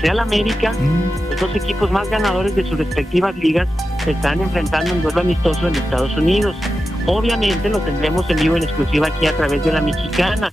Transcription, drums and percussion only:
0.07 kick loud
0.29 shaker medium
0.51 clap medium
0.73 shaker soft
1.17 kick loud
1.17 shaker medium
1.31 claves medium
1.39 clap loud
1.53 kick medium
1.53 claves soft
1.61 shaker medium
1.82 kick loud
2.04 shaker medium
2.19 claves medium
2.19 shaker soft
2.26 clap medium
2.40 kick medium
2.48 shaker medium
2.91 kick loud
2.91 claves medium
2.91 shaker medium
3.57 kick loud
3.79 open hi-hat medium
3.79 shaker medium
4.01 clap loud
4.23 open hi-hat medium
4.23 shaker medium
4.66 kick loud
4.66 open hi-hat medium
4.66 shaker medium
4.80 claves medium
4.88 clap loud
5.02 kick medium
5.02 claves soft
5.10 open hi-hat medium
5.10 shaker medium
5.32 kick loud
5.54 open hi-hat medium
5.54 shaker medium
5.76 clap loud
5.90 kick medium
5.98 open hi-hat medium
5.98 shaker medium
6.42 kick loud
6.42 open hi-hat medium
6.42 claves medium
6.42 shaker medium
6.64 clap loud
6.78 kick loud
6.78 claves soft
6.86 open hi-hat medium
6.86 shaker medium
7.00 claves soft
7.07 kick loud
7.30 open hi-hat medium
7.30 shaker medium
7.51 clap loud
7.74 open hi-hat medium
7.74 shaker medium
8.17 kick loud
8.17 open hi-hat medium
8.17 shaker medium
8.32 claves medium
8.39 clap loud
8.53 kick medium
8.53 claves soft
8.62 open hi-hat medium
8.62 shaker medium
8.83 kick loud
9.05 open hi-hat medium
9.05 shaker medium
9.27 clap loud
9.41 kick medium
9.49 open hi-hat medium
9.49 shaker medium
9.92 kick loud
9.92 open hi-hat medium
9.92 claves medium
9.92 shaker medium
10.14 clap loud
10.29 kick loud
10.29 claves soft
10.37 open hi-hat medium
10.37 shaker medium

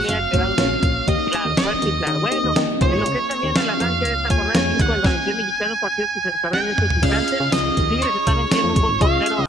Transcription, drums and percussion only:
0.09 closed hi-hat medium
0.34 kick medium
0.34 closed hi-hat medium
0.58 snare loud
0.58 closed hi-hat medium
0.83 kick loud
0.83 closed hi-hat medium
1.08 kick medium
1.08 closed hi-hat medium
1.33 closed hi-hat medium
1.57 snare loud
1.57 closed hi-hat medium
1.82 closed hi-hat medium
2.07 closed hi-hat medium
2.32 closed hi-hat medium
2.56 snare loud
2.56 closed hi-hat medium
2.81 kick loud
2.81 closed hi-hat medium
3.06 closed hi-hat medium
3.31 closed hi-hat medium
3.56 snare loud
3.56 closed hi-hat medium
3.80 closed hi-hat medium
4.05 closed hi-hat medium
4.30 kick medium
4.30 closed hi-hat medium
4.55 snare loud
4.55 closed hi-hat medium
4.79 kick loud
4.79 closed hi-hat medium
5.04 kick loud
5.04 snare medium
6.53 snare medium
6.78 mid tom medium
6.90 floor tom medium
7.03 kick medium
7.03 closed hi-hat medium
7.03 crash medium
7.28 closed hi-hat medium
7.52 snare loud
7.52 closed hi-hat medium
7.52 tambourine medium
7.77 kick medium
7.77 closed hi-hat medium
8.02 closed hi-hat medium
8.27 kick medium
8.27 closed hi-hat medium
8.51 snare loud
8.51 closed hi-hat medium
8.51 tambourine medium
8.76 kick loud
8.76 closed hi-hat medium
9.01 kick loud
9.01 closed hi-hat medium
9.26 closed hi-hat medium

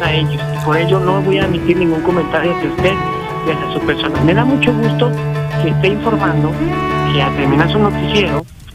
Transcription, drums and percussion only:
0.05 frame drum medium
0.40 frame drum soft
0.73 frame drum medium
1.08 frame drum soft
1.42 frame drum medium
2.10 frame drum medium
2.44 frame drum soft
2.78 frame drum medium
3.13 frame drum soft
3.47 frame drum medium
3.82 frame drum soft
4.15 frame drum medium
4.84 frame drum medium
5.18 frame drum soft

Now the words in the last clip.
a ellos y por ello no voy a emitir ningún comentario hacia usted y hacia su persona. Me da mucho gusto que esté informando que al terminar su noticiero